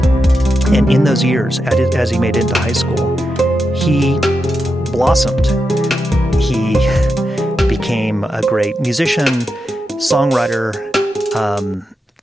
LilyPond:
<<
  \new Staff \with { instrumentName = "Nylon-string guitar" } { \time 4/4 \key f \minor \tempo 4 = 143 c'4. aes8 g8 bes4. | c''4. aes'8 r8 bes'8 aes'8 e'8 | c''4. aes'8 g'8 aes'4. | c''4. aes'8 r8 bes'8 aes'8 e'8 |
c''4. aes'8 g'8 bes'4. | c''4. aes'8 r8 bes'8 aes'8 e'8 | c''4. aes'8 g'8 aes'4. | }
  \new Staff \with { instrumentName = "Analog synth pad" } { \time 4/4 \key f \minor << { <g e' g'>1 | <aes f' aes'>1~ | <aes f' aes'>1 | <g e' g'>1~ |
<g e' g'>2 r2 | r1 | r1 | } \\ { c1 | c1~ | c1~ | c1~ |
c2 r2 | r1 | r1 | } >> }
  \new Staff \with { instrumentName = "Synth keys" } { \clef bass \time 4/4 \key f \minor <c e>4 g8 e8 c8 e8 c4 | f,4 f8 c8 f,8 c8 f,4 | f,4 f8 c8 f,8 c8 f,4 | c4 g8 e8 c8 e8 c4 |
c4 g8 e2~ e8 | r1 | r1 | }
  \new Staff \with { instrumentName = "808-style bass" } { \clef bass \time 4/4 \key f \minor c,8 c,4. r2 | r1 | r1 | r1 |
r1 | r1 | r1 | }
  \new DrumStaff \with { instrumentName = "Drums" } \drummode { \time 4/4 <hh bd>8 <hh hho bd>32 hh32 hh32 hh32 hh32 hh32 hh32 hh32 hh8 r4 r4 | hh8 hh8 \tuplet 3/2 { hh16 r16 r16 hh16 hh16 hh16 <hh sn>16 hh16 hh16 hh16 r16 r16 } hh8 hh8 | hh8 hh8 hh8 hh8 <hh sn>8 hh32 hh32 hh32 hh32 hh8 hh8 | <hh bd>8 hh16 bd16 \tuplet 3/2 { hh16 r16 r16 hh16 hh16 hh16 <hh sn>16 hh16 hh16 <hh bd>16 r16 r16 } <hh bd>8 hh8 |
\tuplet 3/2 { <hh bd>16 r16 r16 <hh bd>16 hh16 hh16 } hh8 hh8 <bd sn>4 r4 | hh8 hh8 \tuplet 3/2 { hh16 r16 r16 hh16 hh16 hh16 <hh sn>16 hh16 hh16 hh16 r16 r16 } hh8 hh8 | hh8 hho8 hh8 hh8 <hh sn>8 hh32 hh32 hh32 hh32 hh8 hh8 | }
>>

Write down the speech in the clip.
And in those years, as he made it into high school, he blossomed. He became a great musician, songwriter, um,